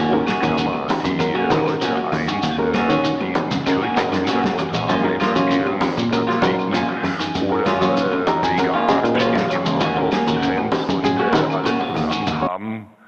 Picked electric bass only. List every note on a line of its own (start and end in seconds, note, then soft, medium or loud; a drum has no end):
0.00 0.21 D#2 loud
0.43 0.68 D#2 medium
0.89 muted picked electric bass stroke soft
1.05 1.42 F#2 medium
1.50 1.75 D#3 medium
1.97 muted picked electric bass stroke soft
2.12 2.25 D#2 medium
2.43 2.81 D#2 loud
2.89 3.14 D#3 medium
3.51 3.76 C#2 loud
3.96 muted picked electric bass stroke soft
4.12 4.62 F#2 medium
4.74 4.86 A#1 medium
4.90 5.15 F#2 loud
5.35 5.60 F#2 medium
5.81 muted picked electric bass stroke soft
5.97 6.34 A#2 medium
6.42 6.67 F#3 medium
6.89 muted picked electric bass stroke soft
7.03 7.17 F#2 medium
7.35 7.73 F#2 loud
7.81 8.06 F#3 medium
8.43 8.68 F2 medium
8.88 muted picked electric bass stroke soft
9.03 9.54 A#2 medium
9.66 9.78 C#2 medium
9.81 10.06 D#2 loud
10.27 10.52 D#2 medium
10.73 muted picked electric bass stroke soft
10.89 11.26 F#2 medium
11.34 11.59 D#3 medium
11.81 muted picked electric bass stroke soft
11.96 12.08 D#2 medium
12.27 12.48 D#2 loud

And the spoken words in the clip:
große Klammer, die äh, Leute eint, äh, die einen kirchlichen Hintergrund haben, Evangelen und Katholiken oder äh, Vegan stehen neben Bratwurstfans und mhm. äh, alle zusammen haben